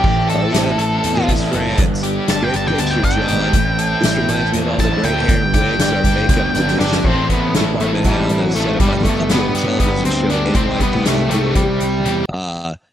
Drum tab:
CC |x-------------|--------------|--------------|--------------|
HH |--x-x-x-x-x-x-|x-x-x-x-x-x-x-|x-x-x-x-x-x-x-|x-x-x-x-x-x---|
SD |----o-o-------|--o-o---------|----o---o-o---|----o-o---oooo|
BD |o---------o---|o---------o---|o---------o---|o-o---o-o-----|

CC |x-------------|--------------|--------------|
HH |--x-x-x-x-x-x-|x-x-x-x-x-x-x-|x-x-x-x-x-x-x-|
SD |----o---------|----o-----o---|----o---------|
BD |o-o-----o-----|o-o-----o-----|o-o-----o-----|